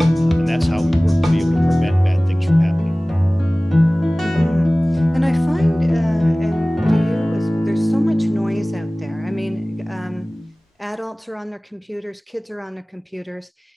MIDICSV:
0, 0, Header, 1, 4, 480
1, 0, Start_track
1, 0, Key_signature, 3, "major"
1, 0, Tempo, 619835
1, 1440, Time_signature, 4, 2, 24, 8
1, 9867, End_track
2, 0, Start_track
2, 0, Title_t, "Steel-string acoustic guitar"
2, 0, Program_c, 0, 25
2, 0, Note_on_c, 0, 40, 72
2, 0, Note_on_c, 0, 64, 54
2, 5, Note_on_c, 0, 52, 61
2, 238, Note_on_c, 0, 59, 52
2, 462, Note_off_c, 0, 40, 0
2, 472, Note_on_c, 0, 40, 69
2, 713, Note_off_c, 0, 64, 0
2, 716, Note_on_c, 0, 64, 54
2, 958, Note_off_c, 0, 52, 0
2, 962, Note_on_c, 0, 52, 58
2, 1202, Note_on_c, 0, 66, 55
2, 1436, Note_off_c, 0, 40, 0
2, 1449, Note_on_c, 0, 42, 72
2, 1487, Note_off_c, 0, 59, 0
2, 1683, Note_off_c, 0, 64, 0
2, 1686, Note_on_c, 0, 61, 52
2, 1911, Note_off_c, 0, 52, 0
2, 1914, Note_on_c, 0, 52, 60
2, 1937, Note_off_c, 0, 66, 0
2, 2158, Note_on_c, 0, 57, 48
2, 2383, Note_off_c, 0, 42, 0
2, 2393, Note_on_c, 0, 42, 65
2, 2620, Note_off_c, 0, 61, 0
2, 2629, Note_on_c, 0, 61, 54
2, 2871, Note_off_c, 0, 52, 0
2, 2874, Note_on_c, 0, 52, 59
2, 3115, Note_on_c, 0, 64, 52
2, 3243, Note_off_c, 0, 64, 0
2, 3243, Note_on_c, 0, 66, 44
2, 3356, Note_off_c, 0, 42, 0
2, 3365, Note_on_c, 0, 40, 71
2, 3403, Note_off_c, 0, 61, 0
2, 3407, Note_off_c, 0, 57, 0
2, 3410, Note_off_c, 0, 66, 0
2, 3600, Note_on_c, 0, 64, 48
2, 3843, Note_off_c, 0, 52, 0
2, 3846, Note_on_c, 0, 52, 56
2, 4080, Note_on_c, 0, 59, 44
2, 4313, Note_off_c, 0, 40, 0
2, 4323, Note_on_c, 0, 40, 64
2, 4565, Note_off_c, 0, 64, 0
2, 4568, Note_on_c, 0, 64, 48
2, 4798, Note_off_c, 0, 52, 0
2, 4801, Note_on_c, 0, 52, 55
2, 5049, Note_on_c, 0, 66, 52
2, 5246, Note_on_c, 0, 45, 70
2, 5283, Note_off_c, 0, 52, 0
2, 5286, Note_on_c, 0, 52, 70
2, 5310, Note_off_c, 0, 59, 0
2, 5313, Note_on_c, 0, 57, 69
2, 5330, Note_off_c, 0, 40, 0
2, 5333, Note_off_c, 0, 66, 0
2, 5340, Note_off_c, 0, 64, 0
2, 5343, Note_on_c, 0, 61, 74
2, 5366, Note_on_c, 0, 69, 74
2, 7956, Note_off_c, 0, 45, 0
2, 7996, Note_off_c, 0, 52, 0
2, 8024, Note_off_c, 0, 57, 0
2, 8053, Note_off_c, 0, 61, 0
2, 8077, Note_off_c, 0, 69, 0
2, 9867, End_track
3, 0, Start_track
3, 0, Title_t, "Upright bass"
3, 0, Program_c, 1, 32
3, 0, Note_on_c, 1, 28, 79
3, 487, Note_off_c, 1, 28, 0
3, 487, Note_on_c, 1, 30, 67
3, 681, Note_off_c, 1, 30, 0
3, 724, Note_on_c, 1, 30, 80
3, 919, Note_off_c, 1, 30, 0
3, 974, Note_on_c, 1, 33, 73
3, 1165, Note_off_c, 1, 33, 0
3, 1216, Note_on_c, 1, 28, 77
3, 1407, Note_off_c, 1, 28, 0
3, 9867, End_track
4, 0, Start_track
4, 0, Title_t, "Drums"
4, 3, Note_on_c, 9, 37, 107
4, 8, Note_on_c, 9, 82, 65
4, 80, Note_off_c, 9, 37, 0
4, 86, Note_off_c, 9, 82, 0
4, 123, Note_on_c, 9, 82, 39
4, 201, Note_off_c, 9, 82, 0
4, 241, Note_on_c, 9, 36, 76
4, 318, Note_off_c, 9, 36, 0
4, 360, Note_on_c, 9, 82, 44
4, 438, Note_off_c, 9, 82, 0
4, 477, Note_on_c, 9, 82, 53
4, 483, Note_on_c, 9, 36, 75
4, 554, Note_off_c, 9, 82, 0
4, 561, Note_off_c, 9, 36, 0
4, 604, Note_on_c, 9, 82, 43
4, 682, Note_off_c, 9, 82, 0
4, 720, Note_on_c, 9, 36, 82
4, 798, Note_off_c, 9, 36, 0
4, 837, Note_on_c, 9, 82, 47
4, 914, Note_off_c, 9, 82, 0
4, 958, Note_on_c, 9, 37, 98
4, 965, Note_on_c, 9, 82, 66
4, 1035, Note_off_c, 9, 37, 0
4, 1042, Note_off_c, 9, 82, 0
4, 1081, Note_on_c, 9, 82, 53
4, 1158, Note_off_c, 9, 82, 0
4, 1321, Note_on_c, 9, 82, 37
4, 1399, Note_off_c, 9, 82, 0
4, 9867, End_track
0, 0, End_of_file